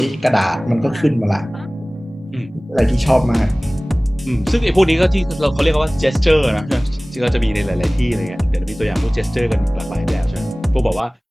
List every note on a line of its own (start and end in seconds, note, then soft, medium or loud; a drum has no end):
0.00 0.51 A2 medium
0.00 0.51 E3 medium
0.00 0.51 G#3 medium
0.00 0.52 B3 medium
0.00 0.52 C#4 medium
0.26 closed hi-hat medium
0.41 closed hi-hat soft
0.53 1.35 A2 medium
0.53 1.35 E3 medium
0.53 1.35 G#3 medium
0.53 1.36 B3 medium
0.53 1.36 C#4 loud
1.37 2.75 A2 medium
1.37 2.75 E3 medium
1.37 2.75 G#3 medium
1.37 2.76 B3 medium
1.37 2.76 C#4 medium
2.77 3.17 B1 loud
2.77 3.59 D3 loud
2.77 3.59 F#3 medium
2.77 3.60 A3 medium
2.77 3.60 C#4 loud
2.77 kick loud
2.77 closed hi-hat medium
2.77 crash loud
2.94 closed hi-hat soft
3.06 open hi-hat loud
3.21 3.59 B1 medium
3.35 kick loud
3.35 snare loud
3.35 closed hi-hat medium
3.50 closed hi-hat medium
3.62 3.75 F#1 medium
3.62 4.99 D3 medium
3.62 5.00 F#3 medium
3.62 5.00 A3 medium
3.62 5.00 C#4 medium
3.62 open hi-hat medium
3.78 closed hi-hat soft
3.91 4.03 A1 medium
3.91 kick loud
3.91 closed hi-hat medium
4.06 closed hi-hat soft
4.19 open hi-hat loud
4.34 4.44 B1 medium
4.47 5.13 B1 loud
4.47 kick loud
4.47 snare loud
4.47 closed hi-hat medium
4.75 open hi-hat medium
4.90 closed hi-hat medium
5.02 5.84 D3 loud
5.02 5.84 F#3 medium
5.02 5.84 A3 medium
5.02 5.85 C#4 loud
5.02 kick loud
5.02 closed hi-hat medium
5.18 closed hi-hat soft
5.31 open hi-hat loud
5.46 5.83 B1 medium
5.46 closed hi-hat soft
5.59 kick loud
5.59 snare loud
5.59 closed hi-hat medium
5.74 closed hi-hat medium
5.86 5.99 F#1 loud
5.86 7.24 D3 medium
5.86 7.24 F#3 medium
5.86 7.24 A3 medium
5.86 7.25 C#4 medium
5.86 open hi-hat loud
6.02 closed hi-hat soft
6.15 kick loud
6.15 closed hi-hat medium
6.30 6.41 F#1 medium
6.30 closed hi-hat soft
6.43 6.55 D2 medium
6.43 open hi-hat loud
6.58 closed hi-hat soft
6.71 kick loud
6.71 snare loud
6.71 closed hi-hat medium
6.86 closed hi-hat soft
6.99 open hi-hat medium
7.15 closed hi-hat medium
7.26 7.66 A1 loud
7.26 8.08 E3 loud
7.26 8.08 G#3 medium
7.26 8.08 B3 medium
7.26 8.09 C#4 loud
7.26 kick loud
7.26 closed hi-hat medium
7.42 closed hi-hat soft
7.55 open hi-hat loud
7.71 8.07 A1 medium
7.83 kick loud
7.83 snare loud
7.83 closed hi-hat medium
7.99 closed hi-hat soft
8.10 8.24 A2 loud
8.10 9.48 E3 medium
8.10 9.48 G#3 medium
8.10 9.49 B3 medium
8.10 9.49 C#4 medium
8.10 open hi-hat loud
8.27 closed hi-hat soft
8.39 8.51 E1 medium
8.39 kick loud
8.39 closed hi-hat medium
8.55 closed hi-hat soft
8.68 open hi-hat loud
8.83 8.93 A1 medium
8.96 9.62 A1 loud
8.96 kick loud
8.96 snare loud
8.96 closed hi-hat medium
9.24 open hi-hat loud
9.39 closed hi-hat medium
9.50 10.32 E3 loud
9.50 10.32 G#3 medium
9.50 10.33 B3 medium
9.50 10.33 C#4 loud
9.50 kick loud
9.50 closed hi-hat medium
9.67 closed hi-hat soft
9.80 open hi-hat loud
9.95 10.32 A1 medium
9.95 closed hi-hat soft
10.08 kick loud
10.08 snare loud
10.08 closed hi-hat medium
10.23 closed hi-hat soft
10.35 10.48 A2 loud
10.35 11.00 E3 medium
10.35 11.00 G#3 medium
10.35 11.00 B3 medium
10.35 11.00 C#4 medium
10.35 open hi-hat loud
10.51 closed hi-hat soft
10.64 kick loud
10.64 closed hi-hat medium
10.79 10.89 A2 medium
10.79 closed hi-hat soft
10.92 open hi-hat loud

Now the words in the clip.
กระดาษมันก็ขึ้นมาละอืมอะไรที่ชอบมาก อืม ซึ่งไอ้พวกนี้ก็ที่เราเขาเรียกว่า gesture นะใช่ไหม ที่เราจะมีในหลาย ๆ ที่อะไรเงี้ยเดี๋ยวจะมีตัวอย่างพวก gesture กันอีกหลากหลายแบบใช่ไหมพวกบอกว่า